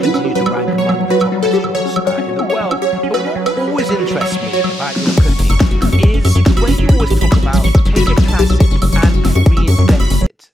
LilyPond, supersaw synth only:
\new Staff \with { instrumentName = "Supersaw synth" } { \time 4/4 \key fis \phrygian \tempo 4 = 140 b'8 r16 b'8 r8 cis''8 r16 b'8 r16 a'8 r16 | cis''8 r16 cis''8 r8 cis''8 r16 cis''8 r16 b'8 r16 | b'8 r16 b'8 r8 cis''8 r16 cis''8 r4 | cis'''8 r16 cis'''8 r8 cis'''8 r16 cis'''8 r16 b''8 r16 |
b''8 r16 b''8 r8 cis'''8 r16 b''8 r16 a''8 r16 | cis'''8 r16 cis'''8 r8 cis'''8 r16 cis'''8 r16 b''8 r16 | }